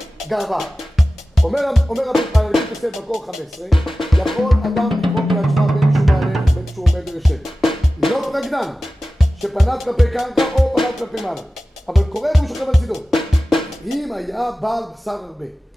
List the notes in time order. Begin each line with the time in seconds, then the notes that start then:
0.00 closed hi-hat
0.20 closed hi-hat
0.40 closed hi-hat
0.60 snare, closed hi-hat
0.79 snare, closed hi-hat
0.99 kick, closed hi-hat
1.18 closed hi-hat
1.37 kick, closed hi-hat
1.57 closed hi-hat
1.76 kick, closed hi-hat
1.95 closed hi-hat
2.15 snare, closed hi-hat
2.34 kick, closed hi-hat
2.54 snare, closed hi-hat
2.74 closed hi-hat
2.93 closed hi-hat
3.14 closed hi-hat
3.33 closed hi-hat
3.52 closed hi-hat
3.72 kick, snare
3.86 snare
4.00 snare
4.12 kick, snare
4.26 snare
4.38 high tom
4.51 kick, high tom
4.64 high tom
4.77 high tom
4.91 mid tom
5.04 mid tom
5.17 mid tom
5.30 mid tom
5.44 mid tom
5.57 mid tom
5.69 mid tom
5.82 mid tom
5.95 floor tom
6.08 kick, floor tom
6.22 floor tom
6.35 floor tom
6.47 kick, closed hi-hat
6.67 closed hi-hat
6.86 kick, closed hi-hat
7.07 closed hi-hat
7.25 kick, closed hi-hat
7.45 snare, closed hi-hat
7.64 snare, closed hi-hat
7.84 kick, closed hi-hat
8.03 snare, closed hi-hat
8.23 closed hi-hat
8.43 closed hi-hat
8.62 closed hi-hat
8.82 snare, closed hi-hat
9.02 snare, closed hi-hat
9.21 kick, closed hi-hat
9.41 closed hi-hat
9.59 kick, closed hi-hat
9.80 closed hi-hat
9.99 kick, closed hi-hat
10.19 closed hi-hat
10.37 snare, closed hi-hat
10.57 kick, closed hi-hat
10.77 snare, closed hi-hat
10.97 closed hi-hat
11.17 snare, closed hi-hat
11.37 closed hi-hat
11.56 closed hi-hat
11.76 closed hi-hat
11.96 kick, closed hi-hat
12.16 closed hi-hat
12.35 kick, closed hi-hat
12.55 snare, closed hi-hat
12.74 kick, closed hi-hat
12.94 closed hi-hat
13.13 snare, closed hi-hat
13.33 kick, snare, closed hi-hat
13.52 snare, closed hi-hat
13.72 closed hi-hat
13.91 closed hi-hat